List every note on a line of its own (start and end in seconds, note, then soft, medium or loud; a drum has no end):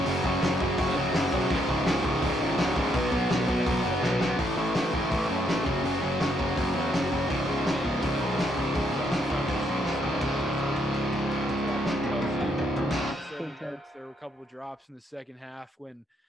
0.05 0.19 F#1 loud
0.05 0.23 F#2 loud
0.05 0.24 C#3 loud
0.05 0.24 F#3 loud
0.05 open hi-hat medium
0.24 0.36 F#1 loud
0.24 0.41 F#2 loud
0.24 0.41 C#3 loud
0.24 0.42 F#3 loud
0.24 kick medium
0.42 0.55 F#1 medium
0.42 0.59 F#2 medium
0.42 0.60 C#3 medium
0.42 0.60 F#3 loud
0.42 snare loud
0.42 open hi-hat medium
0.60 0.73 F#1 medium
0.60 0.77 F#2 loud
0.60 0.77 C#3 loud
0.60 0.78 F#3 loud
0.60 kick loud
0.78 0.91 F#1 medium
0.78 0.94 F#2 medium
0.78 0.95 C#3 medium
0.78 0.96 F#3 medium
0.78 kick loud
0.78 open hi-hat medium
0.96 1.09 C#1 medium
0.96 1.13 F#2 medium
0.96 1.14 C#3 loud
0.96 1.14 F#3 loud
1.14 1.27 F#1 loud
1.14 1.31 F#2 medium
1.14 1.32 C#3 medium
1.14 1.33 F#3 medium
1.14 snare loud
1.14 open hi-hat medium
1.32 1.45 B1 loud
1.32 1.49 F#2 loud
1.32 1.49 C#3 medium
1.32 1.50 F#3 loud
1.32 kick medium
1.50 1.63 C#1 loud
1.50 1.67 C#2 loud
1.50 1.68 G#2 loud
1.50 1.69 C#3 loud
1.50 kick loud
1.50 open hi-hat medium
1.68 1.81 C#1 medium
1.68 1.84 C#2 loud
1.68 1.85 G#2 loud
1.68 1.86 C#3 loud
1.68 kick medium
1.85 1.99 C#1 loud
1.85 2.03 C#2 medium
1.85 2.04 G#2 medium
1.85 2.04 C#3 loud
1.85 snare loud
1.85 open hi-hat medium
2.04 2.17 C#1 medium
2.04 2.21 C#2 medium
2.04 2.22 G#2 loud
2.04 2.23 C#3 medium
2.04 kick loud
2.22 2.35 C#1 loud
2.22 2.40 C#2 medium
2.22 2.41 G#2 loud
2.22 2.41 C#3 loud
2.22 kick loud
2.22 open hi-hat medium
2.41 2.53 G#1 medium
2.41 2.57 C#2 medium
2.41 2.57 G#2 loud
2.41 2.58 C#3 loud
2.58 2.71 C#1 medium
2.58 2.74 C#2 medium
2.58 2.75 G#2 loud
2.58 2.76 C#3 loud
2.58 snare loud
2.58 open hi-hat medium
2.76 2.94 A1 loud
2.76 2.93 C#2 medium
2.76 2.93 G#2 loud
2.76 2.94 C#3 loud
2.76 kick loud
2.94 3.07 B1 medium
2.94 3.10 B2 loud
2.94 3.11 F#3 loud
2.94 3.11 B3 loud
2.94 kick loud
2.94 open hi-hat medium
3.11 3.25 B1 loud
3.11 3.28 B2 medium
3.11 3.29 F#3 loud
3.11 3.30 B3 loud
3.11 kick medium
3.30 3.43 B1 loud
3.30 3.46 B2 medium
3.30 3.47 F#3 medium
3.30 3.48 B3 medium
3.30 snare loud
3.30 open hi-hat medium
3.47 3.61 B1 loud
3.47 3.65 B2 medium
3.47 3.66 F#3 loud
3.47 3.66 B3 loud
3.47 kick loud
3.66 3.79 B1 medium
3.66 3.82 B2 medium
3.66 3.83 F#3 medium
3.66 3.84 B3 loud
3.66 kick loud
3.66 open hi-hat medium
3.83 3.98 F#1 medium
3.83 4.00 B2 medium
3.83 4.01 F#3 medium
3.83 4.02 B3 medium
4.02 4.15 B1 medium
4.02 4.19 B2 medium
4.02 4.20 F#3 medium
4.02 4.20 B3 loud
4.02 snare medium
4.20 4.33 B1 medium
4.20 4.37 B2 medium
4.20 4.38 F#3 medium
4.20 4.38 B3 loud
4.20 snare loud
4.38 4.54 A1 medium
4.38 4.55 A2 loud
4.38 4.56 E3 loud
4.38 4.57 A3 loud
4.38 kick loud
4.38 open hi-hat medium
4.56 4.72 A1 medium
4.56 4.73 A2 loud
4.56 4.74 E3 loud
4.56 4.75 A3 loud
4.74 4.91 A1 medium
4.74 4.91 A2 medium
4.74 4.93 E3 medium
4.74 4.94 A3 medium
4.74 snare loud
4.74 open hi-hat medium
4.93 5.09 A1 medium
4.93 5.08 A2 medium
4.93 5.09 E3 medium
4.93 5.10 A3 medium
4.93 kick loud
5.10 5.27 A1 medium
5.10 5.27 A2 loud
5.10 5.28 E3 loud
5.10 5.28 A3 medium
5.10 kick loud
5.10 open hi-hat medium
5.28 5.45 F#2 medium
5.28 5.45 A2 medium
5.28 5.46 E3 medium
5.28 5.47 A3 loud
5.47 5.68 A1 medium
5.47 5.64 A2 medium
5.47 5.65 E3 medium
5.47 5.65 A3 loud
5.47 snare loud
5.47 open hi-hat medium
5.65 5.81 F#1 medium
5.65 5.82 F#2 medium
5.65 5.83 C#3 medium
5.65 5.84 F#3 loud
5.65 kick loud
5.83 5.99 F#1 loud
5.83 6.00 F#2 loud
5.83 6.01 C#3 loud
5.83 6.01 F#3 loud
5.83 open hi-hat medium
6.01 6.18 F#1 medium
6.01 6.18 F#2 medium
6.01 6.19 C#3 medium
6.01 6.20 F#3 medium
6.20 6.36 F#1 medium
6.20 6.36 F#2 medium
6.20 6.37 C#3 medium
6.20 6.37 F#3 medium
6.20 snare loud
6.20 open hi-hat medium
6.37 6.54 F#1 medium
6.37 6.55 F#2 medium
6.37 6.55 C#3 medium
6.37 6.56 F#3 medium
6.37 kick loud
6.56 6.73 F#1 medium
6.56 6.72 F#2 loud
6.56 6.73 C#3 loud
6.56 6.74 F#3 medium
6.56 kick loud
6.56 open hi-hat medium
6.74 6.90 E2 medium
6.74 6.91 F#2 medium
6.74 6.91 C#3 medium
6.74 6.92 F#3 medium
6.92 7.08 F#1 medium
6.92 7.09 F#2 medium
6.92 7.10 C#3 medium
6.92 7.10 F#3 medium
6.92 snare loud
6.92 open hi-hat medium
7.10 7.27 F#1 medium
7.10 7.28 F#2 medium
7.10 7.29 C#3 medium
7.10 7.29 F#3 medium
7.10 kick medium
7.28 7.45 C#1 medium
7.28 7.47 C#2 medium
7.28 7.47 G#2 loud
7.28 7.49 C#3 loud
7.28 kick loud
7.28 open hi-hat medium
7.48 7.64 C#1 medium
7.48 7.65 C#2 medium
7.48 7.65 G#2 medium
7.48 7.67 C#3 loud
7.66 7.82 C#1 loud
7.66 7.83 C#2 medium
7.66 7.83 G#2 medium
7.66 7.85 C#3 medium
7.66 snare loud
7.66 open hi-hat medium
7.83 8.00 C#1 medium
7.83 8.01 C#2 medium
7.83 8.01 G#2 medium
7.83 8.03 C#3 medium
7.83 kick medium
8.02 8.18 C#1 medium
8.02 8.20 C#2 loud
8.02 8.20 G#2 loud
8.02 8.22 C#3 loud
8.02 kick loud
8.02 open hi-hat medium
8.20 8.36 B1 medium
8.20 8.39 C#2 medium
8.20 8.38 G#2 medium
8.20 8.39 C#3 medium
8.39 8.54 C#1 medium
8.39 8.57 C#2 medium
8.39 8.57 G#2 medium
8.39 8.58 C#3 medium
8.39 snare loud
8.39 open hi-hat medium
8.57 8.72 C#1 medium
8.57 8.73 C#2 medium
8.57 8.74 G#2 medium
8.57 8.75 C#3 medium
8.57 kick medium
8.74 8.91 C#1 medium
8.74 8.92 C#2 loud
8.74 8.93 G#2 loud
8.74 8.93 C#3 loud
8.74 kick loud
8.74 open hi-hat medium
8.93 9.09 C#1 medium
8.93 9.09 C#2 medium
8.93 9.10 G#2 medium
8.93 9.10 C#3 loud
9.11 9.27 C#1 medium
9.11 9.28 C#2 medium
9.11 9.29 G#2 medium
9.11 9.29 C#3 medium
9.11 snare loud
9.11 open hi-hat medium
9.29 9.45 C#1 medium
9.29 9.45 C#2 medium
9.29 9.46 G#2 medium
9.29 9.47 C#3 medium
9.29 kick loud
9.46 9.63 C#1 medium
9.46 9.65 C#2 medium
9.46 9.65 G#2 medium
9.46 9.66 C#3 medium
9.46 kick loud
9.46 open hi-hat medium
9.66 9.82 B1 medium
9.66 9.83 C#2 medium
9.66 9.83 G#2 medium
9.66 9.84 C#3 medium
9.84 10.00 C#1 medium
9.84 10.00 C#2 medium
9.84 10.01 G#2 medium
9.84 10.02 C#3 medium
9.84 snare medium
10.01 10.19 C#1 medium
10.01 10.18 C#2 medium
10.01 10.20 G#2 medium
10.01 10.20 C#3 medium
10.01 floor tom medium
10.19 12.83 C#1 medium
10.19 12.89 C#2 medium
10.19 12.91 G#2 medium
10.19 kick loud
10.19 crash medium
10.23 12.93 C#3 loud
10.40 kick medium
10.40 crash soft
10.58 crash soft
10.76 kick medium
10.76 crash medium
10.94 crash soft
11.13 kick medium
11.13 crash soft
11.31 crash soft
11.49 kick medium
11.49 crash soft
11.67 crash soft
11.86 snare medium
12.04 high tom medium
12.22 high tom loud
12.40 mid tom medium
12.58 mid tom loud
12.76 floor tom loud
12.90 13.06 C#1 medium
12.90 13.07 C#2 medium
12.90 13.08 G#2 medium
12.90 kick loud
12.90 snare loud
12.90 crash loud
12.94 13.09 C#3 loud